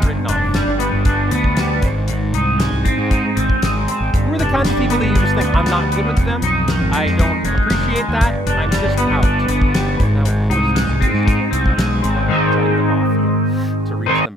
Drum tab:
HH |x-x-x-x-x-x-x-x-|x-x-x-x-x-x-x-x-|x-x-x-x-x-x-x-x-|x-x-x-x-x-x-x-x-|
SD |----o-------o---|----o-------o---|----o-------o---|----o--o----o---|
BD |o-------o--o--o-|------o-o--o----|o-------o--o----|o-------o--o----|

HH |x-x-x-x-x-x-x-x-|x-x-x-x-x-x-x-x-|----------------|
SD |----o-------o---|----o-------o---|----------------|
BD |o-------o--o--o-|------o-o--o----|----------------|